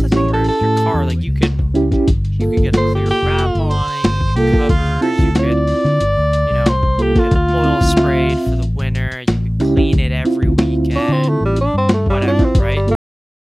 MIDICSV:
0, 0, Header, 1, 7, 480
1, 0, Start_track
1, 0, Key_signature, -1, "minor"
1, 0, Tempo, 654308
1, 1528, Time_signature, 4, 2, 24, 8
1, 9501, End_track
2, 0, Start_track
2, 0, Title_t, "Harmonica"
2, 0, Program_c, 0, 22
2, 2720, Note_on_c, 0, 72, 102
2, 3190, Note_off_c, 0, 72, 0
2, 3199, Note_on_c, 0, 67, 77
2, 3436, Note_off_c, 0, 67, 0
2, 3447, Note_on_c, 0, 65, 83
2, 3681, Note_off_c, 0, 65, 0
2, 3684, Note_on_c, 0, 69, 80
2, 3919, Note_off_c, 0, 69, 0
2, 9501, End_track
3, 0, Start_track
3, 0, Title_t, "Reed electric piano"
3, 0, Program_c, 1, 4
3, 81, Note_on_c, 1, 61, 67
3, 91, Note_on_c, 1, 64, 62
3, 97, Note_on_c, 1, 67, 69
3, 829, Note_off_c, 1, 61, 0
3, 834, Note_off_c, 1, 64, 0
3, 837, Note_off_c, 1, 67, 0
3, 1278, Note_on_c, 1, 61, 84
3, 1285, Note_on_c, 1, 64, 82
3, 1292, Note_on_c, 1, 67, 99
3, 1379, Note_off_c, 1, 61, 0
3, 1382, Note_off_c, 1, 64, 0
3, 1385, Note_off_c, 1, 67, 0
3, 1402, Note_on_c, 1, 61, 80
3, 1412, Note_on_c, 1, 64, 71
3, 1417, Note_on_c, 1, 67, 93
3, 1524, Note_off_c, 1, 61, 0
3, 1529, Note_off_c, 1, 64, 0
3, 1531, Note_off_c, 1, 67, 0
3, 1757, Note_on_c, 1, 58, 75
3, 1766, Note_on_c, 1, 65, 72
3, 1773, Note_on_c, 1, 69, 85
3, 1950, Note_off_c, 1, 58, 0
3, 1954, Note_off_c, 1, 65, 0
3, 1958, Note_off_c, 1, 69, 0
3, 1995, Note_on_c, 1, 58, 66
3, 2002, Note_on_c, 1, 65, 63
3, 2010, Note_on_c, 1, 69, 76
3, 2746, Note_off_c, 1, 58, 0
3, 2749, Note_off_c, 1, 65, 0
3, 2753, Note_off_c, 1, 69, 0
3, 3201, Note_on_c, 1, 58, 89
3, 3208, Note_on_c, 1, 65, 80
3, 3214, Note_on_c, 1, 69, 96
3, 3300, Note_off_c, 1, 58, 0
3, 3303, Note_off_c, 1, 65, 0
3, 3306, Note_off_c, 1, 69, 0
3, 3320, Note_on_c, 1, 58, 85
3, 3325, Note_on_c, 1, 65, 78
3, 3332, Note_on_c, 1, 69, 89
3, 3442, Note_off_c, 1, 58, 0
3, 3445, Note_off_c, 1, 65, 0
3, 3449, Note_off_c, 1, 69, 0
3, 3677, Note_on_c, 1, 60, 74
3, 3684, Note_on_c, 1, 64, 73
3, 3693, Note_on_c, 1, 65, 89
3, 3870, Note_off_c, 1, 60, 0
3, 3873, Note_off_c, 1, 64, 0
3, 3878, Note_off_c, 1, 65, 0
3, 3922, Note_on_c, 1, 60, 69
3, 3932, Note_on_c, 1, 64, 61
3, 3939, Note_on_c, 1, 65, 75
3, 4405, Note_off_c, 1, 60, 0
3, 4410, Note_off_c, 1, 64, 0
3, 4413, Note_off_c, 1, 65, 0
3, 5122, Note_on_c, 1, 58, 77
3, 5127, Note_on_c, 1, 65, 70
3, 5134, Note_on_c, 1, 69, 83
3, 5220, Note_off_c, 1, 58, 0
3, 5223, Note_off_c, 1, 65, 0
3, 5226, Note_off_c, 1, 69, 0
3, 5244, Note_on_c, 1, 58, 71
3, 5251, Note_on_c, 1, 65, 60
3, 5260, Note_on_c, 1, 69, 76
3, 5364, Note_off_c, 1, 58, 0
3, 5368, Note_off_c, 1, 65, 0
3, 5372, Note_off_c, 1, 69, 0
3, 5605, Note_on_c, 1, 60, 65
3, 5613, Note_on_c, 1, 64, 62
3, 5622, Note_on_c, 1, 65, 71
3, 5794, Note_off_c, 1, 60, 0
3, 5798, Note_off_c, 1, 64, 0
3, 5802, Note_off_c, 1, 65, 0
3, 5848, Note_on_c, 1, 60, 70
3, 5851, Note_on_c, 1, 76, 66
3, 5860, Note_on_c, 1, 65, 76
3, 6328, Note_off_c, 1, 60, 0
3, 6329, Note_off_c, 1, 76, 0
3, 6334, Note_off_c, 1, 65, 0
3, 7041, Note_on_c, 1, 61, 81
3, 7048, Note_on_c, 1, 64, 79
3, 7056, Note_on_c, 1, 67, 91
3, 7140, Note_off_c, 1, 61, 0
3, 7143, Note_off_c, 1, 64, 0
3, 7147, Note_off_c, 1, 67, 0
3, 7162, Note_on_c, 1, 61, 83
3, 7171, Note_on_c, 1, 64, 78
3, 7176, Note_on_c, 1, 67, 82
3, 7283, Note_off_c, 1, 61, 0
3, 7288, Note_off_c, 1, 64, 0
3, 7290, Note_off_c, 1, 67, 0
3, 7517, Note_on_c, 1, 60, 76
3, 7526, Note_on_c, 1, 64, 68
3, 7533, Note_on_c, 1, 65, 80
3, 7709, Note_off_c, 1, 60, 0
3, 7714, Note_off_c, 1, 64, 0
3, 7717, Note_off_c, 1, 65, 0
3, 7760, Note_on_c, 1, 60, 80
3, 7767, Note_on_c, 1, 64, 76
3, 7774, Note_on_c, 1, 65, 91
3, 8507, Note_off_c, 1, 60, 0
3, 8511, Note_off_c, 1, 64, 0
3, 8514, Note_off_c, 1, 65, 0
3, 8962, Note_on_c, 1, 60, 69
3, 8967, Note_on_c, 1, 64, 67
3, 8974, Note_on_c, 1, 65, 80
3, 9059, Note_off_c, 1, 60, 0
3, 9062, Note_off_c, 1, 64, 0
3, 9065, Note_off_c, 1, 65, 0
3, 9083, Note_on_c, 1, 60, 69
3, 9091, Note_on_c, 1, 64, 69
3, 9098, Note_on_c, 1, 65, 81
3, 9203, Note_off_c, 1, 60, 0
3, 9207, Note_off_c, 1, 64, 0
3, 9210, Note_off_c, 1, 65, 0
3, 9442, Note_on_c, 1, 58, 64
3, 9451, Note_on_c, 1, 65, 57
3, 9456, Note_on_c, 1, 69, 66
3, 9501, Note_off_c, 1, 58, 0
3, 9501, Note_off_c, 1, 65, 0
3, 9501, Note_off_c, 1, 69, 0
3, 9501, End_track
4, 0, Start_track
4, 0, Title_t, "Tenor saxophone"
4, 0, Program_c, 2, 66
4, 117, Note_on_c, 2, 73, 72
4, 218, Note_off_c, 2, 73, 0
4, 243, Note_on_c, 2, 69, 87
4, 337, Note_off_c, 2, 69, 0
4, 355, Note_on_c, 2, 69, 96
4, 808, Note_off_c, 2, 69, 0
4, 2032, Note_on_c, 2, 72, 82
4, 2136, Note_off_c, 2, 72, 0
4, 2161, Note_on_c, 2, 67, 70
4, 2256, Note_off_c, 2, 67, 0
4, 2278, Note_on_c, 2, 67, 90
4, 2729, Note_off_c, 2, 67, 0
4, 3953, Note_on_c, 2, 74, 91
4, 4908, Note_on_c, 2, 72, 76
4, 4919, Note_off_c, 2, 74, 0
4, 5150, Note_on_c, 2, 67, 74
4, 5161, Note_off_c, 2, 72, 0
4, 5274, Note_on_c, 2, 65, 72
4, 5285, Note_off_c, 2, 67, 0
4, 5372, Note_off_c, 2, 65, 0
4, 5395, Note_on_c, 2, 65, 94
4, 6312, Note_off_c, 2, 65, 0
4, 8034, Note_on_c, 2, 62, 95
4, 8158, Note_on_c, 2, 60, 81
4, 8169, Note_off_c, 2, 62, 0
4, 8279, Note_on_c, 2, 57, 76
4, 8290, Note_off_c, 2, 60, 0
4, 8378, Note_off_c, 2, 57, 0
4, 8400, Note_on_c, 2, 55, 76
4, 8495, Note_off_c, 2, 55, 0
4, 8515, Note_on_c, 2, 62, 85
4, 8616, Note_off_c, 2, 62, 0
4, 8637, Note_on_c, 2, 60, 81
4, 8733, Note_off_c, 2, 60, 0
4, 8756, Note_on_c, 2, 57, 76
4, 8856, Note_off_c, 2, 57, 0
4, 8875, Note_on_c, 2, 55, 87
4, 8971, Note_off_c, 2, 55, 0
4, 9005, Note_on_c, 2, 62, 87
4, 9125, Note_on_c, 2, 60, 75
4, 9136, Note_off_c, 2, 62, 0
4, 9240, Note_on_c, 2, 55, 77
4, 9251, Note_off_c, 2, 60, 0
4, 9338, Note_off_c, 2, 55, 0
4, 9363, Note_on_c, 2, 55, 84
4, 9456, Note_off_c, 2, 55, 0
4, 9471, Note_on_c, 2, 58, 91
4, 9501, Note_off_c, 2, 58, 0
4, 9501, End_track
5, 0, Start_track
5, 0, Title_t, "Fingered electric bass"
5, 0, Program_c, 3, 33
5, 0, Note_on_c, 3, 33, 76
5, 356, Note_off_c, 3, 33, 0
5, 449, Note_on_c, 3, 45, 78
5, 643, Note_off_c, 3, 45, 0
5, 689, Note_on_c, 3, 40, 68
5, 883, Note_off_c, 3, 40, 0
5, 932, Note_on_c, 3, 37, 81
5, 1412, Note_off_c, 3, 37, 0
5, 1524, Note_on_c, 3, 31, 94
5, 1818, Note_off_c, 3, 31, 0
5, 1889, Note_on_c, 3, 31, 81
5, 2276, Note_off_c, 3, 31, 0
5, 2365, Note_on_c, 3, 29, 78
5, 2561, Note_off_c, 3, 29, 0
5, 2604, Note_on_c, 3, 31, 83
5, 2800, Note_off_c, 3, 31, 0
5, 2961, Note_on_c, 3, 31, 87
5, 3201, Note_off_c, 3, 31, 0
5, 3201, Note_on_c, 3, 36, 84
5, 3303, Note_off_c, 3, 36, 0
5, 3442, Note_on_c, 3, 38, 93
5, 3638, Note_off_c, 3, 38, 0
5, 3806, Note_on_c, 3, 38, 81
5, 4194, Note_off_c, 3, 38, 0
5, 4289, Note_on_c, 3, 50, 80
5, 4384, Note_off_c, 3, 50, 0
5, 4406, Note_on_c, 3, 31, 97
5, 4506, Note_off_c, 3, 31, 0
5, 4530, Note_on_c, 3, 38, 74
5, 4723, Note_off_c, 3, 38, 0
5, 4772, Note_on_c, 3, 36, 79
5, 5252, Note_off_c, 3, 36, 0
5, 5367, Note_on_c, 3, 38, 99
5, 5659, Note_off_c, 3, 38, 0
5, 5730, Note_on_c, 3, 38, 78
5, 6116, Note_off_c, 3, 38, 0
5, 6210, Note_on_c, 3, 34, 81
5, 6304, Note_off_c, 3, 34, 0
5, 6322, Note_on_c, 3, 33, 93
5, 6423, Note_off_c, 3, 33, 0
5, 6450, Note_on_c, 3, 33, 80
5, 6643, Note_off_c, 3, 33, 0
5, 6808, Note_on_c, 3, 33, 85
5, 7047, Note_off_c, 3, 33, 0
5, 7047, Note_on_c, 3, 37, 80
5, 7146, Note_off_c, 3, 37, 0
5, 7285, Note_on_c, 3, 38, 94
5, 7479, Note_off_c, 3, 38, 0
5, 7650, Note_on_c, 3, 38, 80
5, 8036, Note_off_c, 3, 38, 0
5, 8132, Note_on_c, 3, 50, 81
5, 8324, Note_off_c, 3, 50, 0
5, 8367, Note_on_c, 3, 33, 76
5, 8561, Note_off_c, 3, 33, 0
5, 8610, Note_on_c, 3, 43, 75
5, 9090, Note_off_c, 3, 43, 0
5, 9205, Note_on_c, 3, 31, 99
5, 9497, Note_off_c, 3, 31, 0
5, 9501, End_track
6, 0, Start_track
6, 0, Title_t, "Muted fingered electric bass strokes"
6, 2841, Note_on_c, 9, 29, 36
6, 2915, Note_off_c, 9, 29, 0
6, 6688, Note_on_c, 9, 29, 34
6, 6761, Note_off_c, 9, 29, 0
6, 9501, End_track
7, 0, Start_track
7, 0, Title_t, "Drums"
7, 85, Note_on_c, 9, 42, 77
7, 89, Note_on_c, 9, 38, 105
7, 158, Note_off_c, 9, 42, 0
7, 162, Note_off_c, 9, 38, 0
7, 208, Note_on_c, 9, 42, 32
7, 282, Note_off_c, 9, 42, 0
7, 325, Note_on_c, 9, 46, 69
7, 398, Note_off_c, 9, 46, 0
7, 566, Note_on_c, 9, 42, 75
7, 639, Note_off_c, 9, 42, 0
7, 806, Note_on_c, 9, 42, 54
7, 879, Note_off_c, 9, 42, 0
7, 1044, Note_on_c, 9, 42, 76
7, 1048, Note_on_c, 9, 38, 111
7, 1118, Note_off_c, 9, 42, 0
7, 1121, Note_off_c, 9, 38, 0
7, 1166, Note_on_c, 9, 36, 69
7, 1240, Note_off_c, 9, 36, 0
7, 1285, Note_on_c, 9, 42, 60
7, 1358, Note_off_c, 9, 42, 0
7, 1407, Note_on_c, 9, 36, 84
7, 1408, Note_on_c, 9, 42, 39
7, 1480, Note_off_c, 9, 36, 0
7, 1481, Note_off_c, 9, 42, 0
7, 1523, Note_on_c, 9, 36, 103
7, 1524, Note_on_c, 9, 42, 80
7, 1597, Note_off_c, 9, 36, 0
7, 1597, Note_off_c, 9, 42, 0
7, 1648, Note_on_c, 9, 42, 38
7, 1722, Note_off_c, 9, 42, 0
7, 1765, Note_on_c, 9, 42, 63
7, 1838, Note_off_c, 9, 42, 0
7, 1887, Note_on_c, 9, 36, 82
7, 1888, Note_on_c, 9, 42, 38
7, 1960, Note_off_c, 9, 36, 0
7, 1961, Note_off_c, 9, 42, 0
7, 2006, Note_on_c, 9, 42, 89
7, 2009, Note_on_c, 9, 38, 114
7, 2079, Note_off_c, 9, 42, 0
7, 2083, Note_off_c, 9, 38, 0
7, 2245, Note_on_c, 9, 46, 72
7, 2318, Note_off_c, 9, 46, 0
7, 2483, Note_on_c, 9, 42, 89
7, 2557, Note_off_c, 9, 42, 0
7, 2606, Note_on_c, 9, 42, 38
7, 2679, Note_off_c, 9, 42, 0
7, 2720, Note_on_c, 9, 42, 60
7, 2794, Note_off_c, 9, 42, 0
7, 2846, Note_on_c, 9, 42, 41
7, 2919, Note_off_c, 9, 42, 0
7, 2964, Note_on_c, 9, 42, 89
7, 2968, Note_on_c, 9, 38, 109
7, 3037, Note_off_c, 9, 42, 0
7, 3041, Note_off_c, 9, 38, 0
7, 3086, Note_on_c, 9, 36, 63
7, 3160, Note_off_c, 9, 36, 0
7, 3202, Note_on_c, 9, 42, 59
7, 3275, Note_off_c, 9, 42, 0
7, 3326, Note_on_c, 9, 36, 90
7, 3399, Note_off_c, 9, 36, 0
7, 3442, Note_on_c, 9, 42, 84
7, 3443, Note_on_c, 9, 36, 110
7, 3515, Note_off_c, 9, 42, 0
7, 3517, Note_off_c, 9, 36, 0
7, 3566, Note_on_c, 9, 42, 38
7, 3639, Note_off_c, 9, 42, 0
7, 3684, Note_on_c, 9, 42, 61
7, 3757, Note_off_c, 9, 42, 0
7, 3805, Note_on_c, 9, 42, 36
7, 3807, Note_on_c, 9, 36, 81
7, 3878, Note_off_c, 9, 42, 0
7, 3880, Note_off_c, 9, 36, 0
7, 3925, Note_on_c, 9, 42, 81
7, 3929, Note_on_c, 9, 38, 100
7, 3998, Note_off_c, 9, 42, 0
7, 4002, Note_off_c, 9, 38, 0
7, 4047, Note_on_c, 9, 42, 33
7, 4120, Note_off_c, 9, 42, 0
7, 4163, Note_on_c, 9, 46, 73
7, 4236, Note_off_c, 9, 46, 0
7, 4292, Note_on_c, 9, 38, 30
7, 4365, Note_off_c, 9, 38, 0
7, 4405, Note_on_c, 9, 42, 78
7, 4478, Note_off_c, 9, 42, 0
7, 4646, Note_on_c, 9, 42, 55
7, 4719, Note_off_c, 9, 42, 0
7, 4885, Note_on_c, 9, 42, 84
7, 4888, Note_on_c, 9, 38, 107
7, 4958, Note_off_c, 9, 42, 0
7, 4962, Note_off_c, 9, 38, 0
7, 5009, Note_on_c, 9, 36, 66
7, 5083, Note_off_c, 9, 36, 0
7, 5127, Note_on_c, 9, 42, 58
7, 5200, Note_off_c, 9, 42, 0
7, 5249, Note_on_c, 9, 36, 83
7, 5250, Note_on_c, 9, 42, 36
7, 5253, Note_on_c, 9, 38, 35
7, 5323, Note_off_c, 9, 36, 0
7, 5323, Note_off_c, 9, 42, 0
7, 5327, Note_off_c, 9, 38, 0
7, 5365, Note_on_c, 9, 42, 80
7, 5366, Note_on_c, 9, 36, 104
7, 5438, Note_off_c, 9, 42, 0
7, 5439, Note_off_c, 9, 36, 0
7, 5491, Note_on_c, 9, 42, 36
7, 5494, Note_on_c, 9, 38, 33
7, 5564, Note_off_c, 9, 42, 0
7, 5568, Note_off_c, 9, 38, 0
7, 5602, Note_on_c, 9, 42, 59
7, 5676, Note_off_c, 9, 42, 0
7, 5727, Note_on_c, 9, 42, 36
7, 5729, Note_on_c, 9, 36, 80
7, 5800, Note_off_c, 9, 42, 0
7, 5802, Note_off_c, 9, 36, 0
7, 5844, Note_on_c, 9, 42, 87
7, 5848, Note_on_c, 9, 38, 105
7, 5917, Note_off_c, 9, 42, 0
7, 5921, Note_off_c, 9, 38, 0
7, 6085, Note_on_c, 9, 46, 73
7, 6158, Note_off_c, 9, 46, 0
7, 6326, Note_on_c, 9, 42, 80
7, 6400, Note_off_c, 9, 42, 0
7, 6449, Note_on_c, 9, 42, 41
7, 6523, Note_off_c, 9, 42, 0
7, 6566, Note_on_c, 9, 42, 63
7, 6640, Note_off_c, 9, 42, 0
7, 6688, Note_on_c, 9, 42, 37
7, 6761, Note_off_c, 9, 42, 0
7, 6804, Note_on_c, 9, 42, 85
7, 6808, Note_on_c, 9, 38, 110
7, 6877, Note_off_c, 9, 42, 0
7, 6881, Note_off_c, 9, 38, 0
7, 7043, Note_on_c, 9, 42, 64
7, 7116, Note_off_c, 9, 42, 0
7, 7168, Note_on_c, 9, 36, 82
7, 7242, Note_off_c, 9, 36, 0
7, 7282, Note_on_c, 9, 42, 80
7, 7285, Note_on_c, 9, 36, 105
7, 7355, Note_off_c, 9, 42, 0
7, 7359, Note_off_c, 9, 36, 0
7, 7522, Note_on_c, 9, 42, 60
7, 7595, Note_off_c, 9, 42, 0
7, 7648, Note_on_c, 9, 36, 80
7, 7721, Note_off_c, 9, 36, 0
7, 7762, Note_on_c, 9, 42, 79
7, 7766, Note_on_c, 9, 38, 104
7, 7835, Note_off_c, 9, 42, 0
7, 7839, Note_off_c, 9, 38, 0
7, 8004, Note_on_c, 9, 46, 70
7, 8077, Note_off_c, 9, 46, 0
7, 8127, Note_on_c, 9, 42, 35
7, 8200, Note_off_c, 9, 42, 0
7, 8242, Note_on_c, 9, 42, 78
7, 8315, Note_off_c, 9, 42, 0
7, 8483, Note_on_c, 9, 42, 55
7, 8556, Note_off_c, 9, 42, 0
7, 8721, Note_on_c, 9, 42, 74
7, 8725, Note_on_c, 9, 38, 105
7, 8795, Note_off_c, 9, 42, 0
7, 8798, Note_off_c, 9, 38, 0
7, 8849, Note_on_c, 9, 36, 65
7, 8922, Note_off_c, 9, 36, 0
7, 8966, Note_on_c, 9, 42, 61
7, 9039, Note_off_c, 9, 42, 0
7, 9090, Note_on_c, 9, 36, 85
7, 9091, Note_on_c, 9, 42, 38
7, 9094, Note_on_c, 9, 38, 35
7, 9163, Note_off_c, 9, 36, 0
7, 9164, Note_off_c, 9, 42, 0
7, 9168, Note_off_c, 9, 38, 0
7, 9205, Note_on_c, 9, 42, 85
7, 9206, Note_on_c, 9, 36, 106
7, 9279, Note_off_c, 9, 36, 0
7, 9279, Note_off_c, 9, 42, 0
7, 9331, Note_on_c, 9, 42, 38
7, 9405, Note_off_c, 9, 42, 0
7, 9448, Note_on_c, 9, 42, 62
7, 9501, Note_off_c, 9, 42, 0
7, 9501, End_track
0, 0, End_of_file